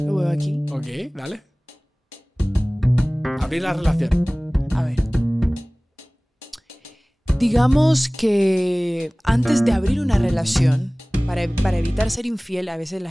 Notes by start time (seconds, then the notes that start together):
Already playing: D3
0.40 closed hi-hat
0.67 closed hi-hat
0.83 closed hi-hat
1.26 closed hi-hat
1.68 closed hi-hat
2.12 closed hi-hat
2.39 G2, closed hi-hat
2.55 G#2, closed hi-hat
2.83 B2
2.98 D#3, closed hi-hat
3.24 C3
3.41 C#3, closed hi-hat
3.69 D#3
3.84 E3, closed hi-hat
4.11 F3, closed hi-hat
4.26 D#3, closed hi-hat
4.54 C#3
4.70 B2, closed hi-hat
4.97 A2, closed hi-hat
5.13 A#2, closed hi-hat
5.42 D#2
5.56 closed hi-hat
5.98 closed hi-hat
6.41 closed hi-hat
6.69 closed hi-hat
6.85 closed hi-hat
7.28 C#3, closed hi-hat
7.55 B2, closed hi-hat
7.71 C3, closed hi-hat
8.14 closed hi-hat
8.41 closed hi-hat
8.57 closed hi-hat
9.00 closed hi-hat
9.28 B2
9.42 A#2, closed hi-hat
9.71 D2
9.86 G2, closed hi-hat
10.13 A#2, closed hi-hat
10.28 A2, closed hi-hat
10.56 C3
10.71 closed hi-hat
10.99 closed hi-hat
11.14 A#1, ride
11.57 G1, hi-hat pedal, ride
11.85 ride
12.00 A1, ride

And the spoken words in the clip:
Lo veo aquí. Ok, dale. Abrir la relación. A ver. Digamos que antes de abrir una relación, para, para, evitar ser infiel, a veces la